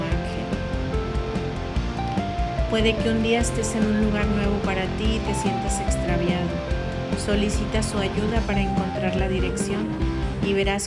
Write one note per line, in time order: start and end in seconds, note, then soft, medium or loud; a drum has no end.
0.00 0.10 C4 medium
0.00 0.10 E4 medium
0.00 0.11 E4 medium
0.00 0.11 D5 medium
0.10 0.39 F1 loud
0.10 0.50 F2 medium
0.10 0.51 C3 loud
0.10 0.52 F3 loud
0.10 1.74 A3 medium
0.10 0.52 A3 loud
0.10 1.73 C4 medium
0.10 0.52 C4 medium
0.10 1.73 F4 medium
0.10 0.54 F4 loud
0.10 1.74 C5 medium
0.10 0.50 C5 loud
0.10 kick loud
0.10 ride loud
0.32 ride medium
0.51 0.65 F1 medium
0.51 0.71 F2 medium
0.51 0.72 C3 medium
0.51 0.73 F3 loud
0.51 0.73 A3 medium
0.51 0.74 C4 medium
0.51 0.75 F4 loud
0.51 0.94 C5 medium
0.51 snare loud
0.51 ride loud
0.64 snare soft
0.72 0.87 F1 medium
0.72 0.91 F2 medium
0.72 0.91 C3 medium
0.72 0.92 F3 medium
0.72 0.92 A3 medium
0.72 0.92 C4 medium
0.72 0.94 F4 medium
0.72 kick medium
0.72 ride medium
0.92 1.08 F1 medium
0.92 1.32 F2 medium
0.92 1.33 C3 loud
0.92 1.34 F3 loud
0.92 1.34 A3 loud
0.92 1.35 C4 loud
0.92 1.36 F4 loud
0.92 1.51 A4 medium
0.92 kick loud
0.92 ride loud
1.05 snare soft
1.12 1.28 F1 medium
1.12 1.32 F2 medium
1.12 1.33 C3 medium
1.12 1.36 F3 medium
1.12 kick medium
1.12 ride medium
1.33 1.48 F1 medium
1.33 1.53 F2 medium
1.33 1.53 C3 medium
1.33 1.54 F3 medium
1.33 1.54 A3 medium
1.33 1.55 C4 medium
1.33 1.56 F4 medium
1.33 snare loud
1.33 ride loud
1.54 1.69 F1 medium
1.54 1.74 F2 medium
1.54 1.73 C3 medium
1.54 1.74 F3 medium
1.54 1.74 A3 medium
1.54 1.75 C4 medium
1.54 1.76 F4 medium
1.54 ride medium
1.74 1.90 A#1 medium
1.74 2.15 A#2 medium
1.74 2.15 D3 medium
1.74 2.78 F3 medium
1.74 3.38 A#3 medium
1.74 2.15 A#3 medium
1.74 3.38 D4 medium
1.74 2.16 D4 loud
1.74 3.38 F4 medium
1.74 2.18 F4 loud
1.74 3.38 D5 medium
1.74 kick loud
1.74 crash loud
1.95 2.09 A#1 medium
1.95 2.19 G5 medium
1.95 ride medium
2.16 2.30 G2 medium
2.16 2.35 A#2 medium
2.16 2.37 D3 medium
2.16 2.37 A#3 medium
2.16 2.38 D4 loud
2.16 2.39 F4 medium
2.16 2.57 F5 loud
2.16 snare loud
2.16 ride loud
2.28 snare soft
2.37 2.51 A#1 medium
2.37 2.56 A#2 medium
2.37 2.57 D3 medium
2.37 2.58 A#3 medium
2.37 2.58 D4 medium
2.37 2.59 F4 medium
2.37 kick medium
2.37 ride medium
2.57 2.72 A#1 loud
2.57 2.97 A#2 medium
2.57 2.98 D3 loud
2.57 2.99 A#3 loud
2.57 2.99 D4 loud
2.57 2.99 F4 loud
2.57 2.96 E5 loud
2.57 kick loud
2.57 ride loud
2.69 snare soft
2.77 2.93 A#1 medium
2.77 2.97 A#2 medium
2.77 2.98 F3 medium
2.77 2.97 A#3 medium
2.77 kick medium
2.77 ride medium
2.97 3.25 G1 loud
2.97 3.17 A#2 medium
2.97 3.18 D3 medium
2.97 3.39 F3 medium
2.97 3.18 A#3 medium
2.97 3.18 D4 loud
2.97 3.19 F4 loud
2.97 3.38 D5 loud
2.97 snare loud
2.97 ride loud
3.18 3.38 A#2 medium
3.18 3.39 D3 loud
3.18 3.39 A#3 medium
3.18 3.39 D4 loud
3.18 3.39 F4 medium
3.18 ride medium
3.38 3.68 F1 medium
3.38 3.79 F2 medium
3.38 3.79 C3 medium
3.38 3.80 F3 medium
3.38 3.81 A3 loud
3.38 5.03 A3 medium
3.38 5.03 C4 medium
3.38 3.82 C4 medium
3.38 5.03 F4 medium
3.38 3.82 F4 loud
3.38 3.77 C5 loud
3.38 5.03 C5 medium
3.38 kick loud
3.38 ride loud
3.62 ride medium
3.78 3.94 F1 medium
3.78 4.00 F2 medium
3.78 4.01 C3 medium
3.78 4.02 F3 medium
3.78 4.02 A3 medium
3.78 4.22 C5 medium
3.78 snare loud
3.78 ride loud
3.83 4.03 C4 medium
3.83 4.03 F4 medium
3.93 snare soft
4.01 4.16 F1 medium
4.01 4.20 F2 medium
4.01 4.21 C3 medium
4.01 4.21 F3 medium
4.01 4.22 A3 medium
4.01 4.23 C4 medium
4.01 4.22 F4 medium
4.01 kick medium
4.01 ride medium
4.20 4.36 F1 loud
4.20 4.62 F2 loud
4.20 4.62 C3 loud
4.20 4.63 F3 loud
4.20 4.63 A3 loud
4.20 4.65 C4 loud
4.20 4.64 F4 loud
4.20 4.79 A4 medium
4.20 kick loud
4.20 ride loud
4.34 snare soft
4.41 4.57 F1 medium
4.41 4.61 F2 medium
4.41 4.62 C3 medium
4.41 4.61 F3 loud
4.41 kick medium
4.41 ride medium
4.63 4.77 F1 loud
4.63 4.82 F2 medium
4.63 4.83 C3 medium
4.63 4.84 F3 medium
4.63 4.84 A3 loud
4.63 4.85 C4 loud
4.63 4.85 F4 loud
4.63 snare loud
4.63 ride loud
4.83 4.98 F1 medium
4.83 5.03 F2 medium
4.83 5.02 C3 medium
4.83 5.04 F3 medium
4.83 5.04 A3 loud
4.83 5.05 C4 loud
4.83 5.05 F4 loud
4.83 ride medium
5.04 5.19 C2 loud
5.04 5.43 C3 medium
5.04 5.44 E3 loud
5.04 6.68 G3 medium
5.04 5.45 G3 loud
5.04 6.68 C4 medium
5.04 5.46 C4 loud
5.04 6.68 E4 medium
5.04 5.46 E4 loud
5.04 6.68 C5 medium
5.04 kick loud
5.04 crash loud
5.25 5.39 C2 medium
5.25 5.47 A5 loud
5.25 ride medium
5.44 5.59 A#2 medium
5.44 5.64 C3 medium
5.44 5.65 E3 medium
5.44 5.66 G3 medium
5.44 5.67 C4 loud
5.44 5.67 E4 loud
5.44 5.89 G5 loud
5.44 snare loud
5.44 ride loud
5.66 5.81 C2 medium
5.66 5.85 C3 medium
5.66 5.86 E3 medium
5.66 5.86 G3 medium
5.66 5.87 C4 medium
5.66 5.87 E4 medium
5.66 kick medium
5.66 ride medium
5.86 6.01 C2 medium
5.86 6.25 C3 loud
5.86 6.26 E3 loud
5.86 6.26 G3 loud
5.86 6.28 C4 loud
5.86 6.28 E4 loud
5.86 6.07 E5 loud
5.86 kick loud
5.86 ride loud
5.99 snare soft
6.06 6.22 C2 medium
6.06 6.26 C3 medium
6.06 6.27 G3 medium
6.06 6.30 C4 loud
6.06 6.26 D5 medium
6.06 kick medium
6.06 ride medium
6.26 6.55 E2 medium
6.26 6.46 C3 medium
6.26 6.47 E3 loud
6.26 6.48 G3 medium
6.26 6.49 C4 loud
6.26 6.48 E4 loud
6.26 6.49 C5 medium
6.26 snare loud
6.26 ride loud
6.47 6.68 C3 medium
6.47 6.68 E3 medium
6.47 6.68 G3 medium
6.47 6.70 C4 medium
6.47 6.69 E4 medium
6.47 6.70 D5 medium
6.47 ride medium
6.68 6.98 F1 loud
6.68 7.08 F2 medium
6.68 7.09 C3 medium
6.68 7.10 F3 loud
6.68 8.33 A3 medium
6.68 7.10 A3 loud
6.68 8.33 C4 medium
6.68 7.11 C4 loud
6.68 8.33 F4 medium
6.68 7.89 C5 medium
6.68 8.33 C5 medium
6.68 kick loud
6.68 ride loud
6.72 7.11 F4 loud
6.92 ride medium
7.09 7.25 F1 medium
7.09 7.29 F2 medium
7.09 7.29 C3 medium
7.09 7.30 F3 medium
7.09 7.31 A3 medium
7.09 7.31 C4 medium
7.09 7.31 F4 medium
7.09 snare loud
7.09 ride loud
7.24 snare soft
7.30 7.46 F1 medium
7.30 7.50 F2 medium
7.30 7.50 C3 medium
7.30 7.51 F3 medium
7.30 7.51 A3 medium
7.30 7.52 C4 medium
7.30 7.53 F4 medium
7.30 kick medium
7.30 ride medium
7.51 7.67 F1 medium
7.51 7.91 F2 loud
7.51 7.92 C3 loud
7.51 7.92 F3 loud
7.51 7.92 A3 loud
7.51 7.93 C4 loud
7.51 7.93 F4 loud
7.51 kick loud
7.51 ride loud
7.72 7.87 F1 medium
7.72 7.91 F2 medium
7.72 7.93 C3 medium
7.72 7.92 F3 medium
7.72 kick medium
7.72 ride medium
7.92 8.07 F1 medium
7.92 8.12 F2 medium
7.92 8.12 C3 loud
7.92 8.13 F3 medium
7.92 8.14 A3 medium
7.92 8.14 C4 loud
7.92 8.14 F4 loud
7.92 snare medium
8.13 8.28 F1 medium
8.13 8.33 F2 medium
8.13 8.33 C3 medium
8.13 8.34 F3 medium
8.13 8.34 A3 medium
8.13 8.34 C4 medium
8.13 8.34 F4 medium
8.13 snare medium
8.27 snare medium
8.34 8.45 C2 loud
8.34 8.44 C3 medium
8.34 10.71 G3 medium
8.34 8.44 G3 loud
8.34 10.71 C4 medium
8.34 10.71 E4 medium
8.34 10.71 C5 medium
8.34 kick loud
8.34 crash loud
8.45 8.65 C2 medium
8.45 8.62 C3 medium
8.45 8.62 G3 medium
8.53 8.95 G5 medium
8.53 kick medium
8.53 open hi-hat medium
8.66 8.75 C2 medium
8.66 8.75 C3 medium
8.66 8.75 G3 medium
8.75 8.95 F2 loud
8.75 8.96 F3 loud
8.75 8.96 C4 loud
8.75 8.96 F4 loud
8.75 snare loud
8.75 open hi-hat medium
8.88 snare soft
8.95 9.06 C2 medium
8.95 9.06 C3 medium
8.95 9.07 G3 medium
8.95 9.16 D#5 medium
8.95 open hi-hat medium
9.07 9.17 F#2 medium
9.07 9.17 F#3 medium
9.07 9.17 C#4 loud
9.18 9.28 C2 medium
9.18 9.25 C3 medium
9.18 9.26 G3 medium
9.18 9.38 C5 medium
9.18 kick loud
9.18 open hi-hat medium
9.26 9.38 C2 medium
9.26 9.37 C3 medium
9.26 9.38 G3 medium
9.37 9.48 F2 loud
9.37 9.47 F3 medium
9.37 9.48 C4 loud
9.37 9.59 A#4 medium
9.37 kick medium
9.37 open hi-hat medium
9.49 9.58 C2 medium
9.49 9.57 C3 medium
9.49 9.58 G3 medium
9.58 9.69 C2 medium
9.58 9.68 C3 medium
9.58 9.69 G3 medium
9.58 9.79 G4 medium
9.58 snare loud
9.58 open hi-hat medium
9.69 9.79 A#1 loud
9.69 9.79 A#2 medium
9.69 9.79 F3 loud
9.79 9.99 D#4 medium
9.79 muted overdriven electric guitar stroke medium
9.79 muted fingered electric bass stroke soft
9.79 muted distorted electric guitar stroke medium
9.79 open hi-hat medium
9.89 10.00 C2 medium
9.89 9.98 C3 medium
9.89 9.99 G3 medium
10.00 10.30 C2 medium
10.00 10.30 C3 medium
10.00 10.30 G3 medium
10.00 10.31 C4 loud
10.00 10.20 E4 loud
10.00 kick loud
10.00 open hi-hat medium
10.23 kick medium
10.23 open hi-hat medium
10.31 10.41 C2 medium
10.31 10.40 C3 medium
10.31 10.41 G3 medium
10.41 10.51 D#2 loud
10.41 10.50 D#3 loud
10.41 10.51 A#3 loud
10.41 snare loud
10.41 open hi-hat medium
10.51 muted overdriven electric guitar stroke medium
10.51 muted fingered electric bass stroke soft
10.55 muted distorted electric guitar stroke medium
10.64 kick medium
10.64 open hi-hat medium